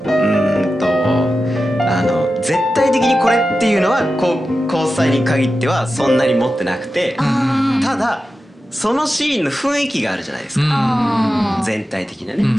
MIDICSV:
0, 0, Header, 1, 3, 480
1, 0, Start_track
1, 0, Key_signature, -2, "major"
1, 0, Tempo, 492207
1, 52, Time_signature, 4, 2, 24, 8
1, 11477, End_track
2, 0, Start_track
2, 0, Title_t, "Grand piano"
2, 0, Program_c, 0, 0
2, 79, Note_on_c, 0, 75, 86
2, 312, Note_off_c, 0, 75, 0
2, 326, Note_on_c, 0, 74, 72
2, 799, Note_on_c, 0, 75, 79
2, 802, Note_off_c, 0, 74, 0
2, 1520, Note_on_c, 0, 74, 66
2, 1526, Note_off_c, 0, 75, 0
2, 1752, Note_off_c, 0, 74, 0
2, 1752, Note_on_c, 0, 77, 67
2, 2470, Note_on_c, 0, 81, 77
2, 2483, Note_off_c, 0, 77, 0
2, 2908, Note_off_c, 0, 81, 0
2, 2947, Note_on_c, 0, 79, 82
2, 3186, Note_off_c, 0, 79, 0
2, 3188, Note_on_c, 0, 77, 85
2, 3668, Note_on_c, 0, 75, 65
2, 3674, Note_off_c, 0, 77, 0
2, 5301, Note_off_c, 0, 75, 0
2, 5837, Note_on_c, 0, 74, 72
2, 10035, Note_off_c, 0, 74, 0
2, 11477, End_track
3, 0, Start_track
3, 0, Title_t, "Nylon-string guitar"
3, 0, Program_c, 1, 24
3, 42, Note_on_c, 1, 51, 59
3, 47, Note_on_c, 1, 60, 54
3, 48, Note_on_c, 1, 66, 47
3, 54, Note_on_c, 1, 70, 58
3, 490, Note_off_c, 1, 60, 0
3, 491, Note_off_c, 1, 66, 0
3, 494, Note_off_c, 1, 70, 0
3, 532, Note_on_c, 1, 60, 50
3, 537, Note_on_c, 1, 66, 50
3, 539, Note_on_c, 1, 70, 55
3, 973, Note_off_c, 1, 60, 0
3, 976, Note_off_c, 1, 66, 0
3, 976, Note_off_c, 1, 70, 0
3, 983, Note_off_c, 1, 51, 0
3, 1014, Note_on_c, 1, 46, 65
3, 1015, Note_on_c, 1, 60, 54
3, 1018, Note_on_c, 1, 66, 49
3, 1025, Note_on_c, 1, 70, 61
3, 1934, Note_off_c, 1, 60, 0
3, 1937, Note_off_c, 1, 66, 0
3, 1939, Note_off_c, 1, 70, 0
3, 1949, Note_off_c, 1, 46, 0
3, 1966, Note_on_c, 1, 58, 58
3, 1971, Note_on_c, 1, 62, 50
3, 1972, Note_on_c, 1, 69, 57
3, 1980, Note_on_c, 1, 72, 57
3, 2651, Note_off_c, 1, 62, 0
3, 2653, Note_off_c, 1, 69, 0
3, 2657, Note_off_c, 1, 72, 0
3, 2690, Note_on_c, 1, 62, 59
3, 2696, Note_on_c, 1, 69, 56
3, 2698, Note_on_c, 1, 72, 55
3, 2905, Note_off_c, 1, 58, 0
3, 2930, Note_on_c, 1, 53, 64
3, 3373, Note_off_c, 1, 62, 0
3, 3374, Note_off_c, 1, 69, 0
3, 3376, Note_off_c, 1, 72, 0
3, 3411, Note_on_c, 1, 62, 47
3, 3415, Note_on_c, 1, 69, 48
3, 3421, Note_on_c, 1, 72, 45
3, 3720, Note_off_c, 1, 62, 0
3, 3723, Note_off_c, 1, 69, 0
3, 3724, Note_off_c, 1, 72, 0
3, 3867, Note_off_c, 1, 53, 0
3, 3897, Note_on_c, 1, 51, 61
3, 3901, Note_on_c, 1, 60, 48
3, 3903, Note_on_c, 1, 66, 50
3, 3908, Note_on_c, 1, 70, 59
3, 4337, Note_off_c, 1, 60, 0
3, 4339, Note_off_c, 1, 66, 0
3, 4340, Note_off_c, 1, 70, 0
3, 4369, Note_on_c, 1, 60, 52
3, 4373, Note_on_c, 1, 66, 48
3, 4381, Note_on_c, 1, 70, 46
3, 4812, Note_off_c, 1, 60, 0
3, 4815, Note_off_c, 1, 66, 0
3, 4816, Note_off_c, 1, 70, 0
3, 4830, Note_off_c, 1, 51, 0
3, 4848, Note_on_c, 1, 46, 61
3, 4852, Note_on_c, 1, 60, 57
3, 4855, Note_on_c, 1, 66, 51
3, 4857, Note_on_c, 1, 70, 60
3, 5497, Note_off_c, 1, 60, 0
3, 5497, Note_off_c, 1, 66, 0
3, 5499, Note_off_c, 1, 70, 0
3, 5769, Note_on_c, 1, 58, 49
3, 5786, Note_off_c, 1, 46, 0
3, 5827, Note_on_c, 1, 62, 56
3, 5872, Note_on_c, 1, 69, 55
3, 5913, Note_on_c, 1, 72, 60
3, 10006, Note_off_c, 1, 58, 0
3, 10064, Note_off_c, 1, 62, 0
3, 10109, Note_off_c, 1, 69, 0
3, 10151, Note_off_c, 1, 72, 0
3, 11477, End_track
0, 0, End_of_file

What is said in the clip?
うーんとあの絶対的にこれっていうのはこう交際に限ってはそんなに持ってなくて、ただそのシーンの雰囲気があるじゃないですか。全体的なね、うん。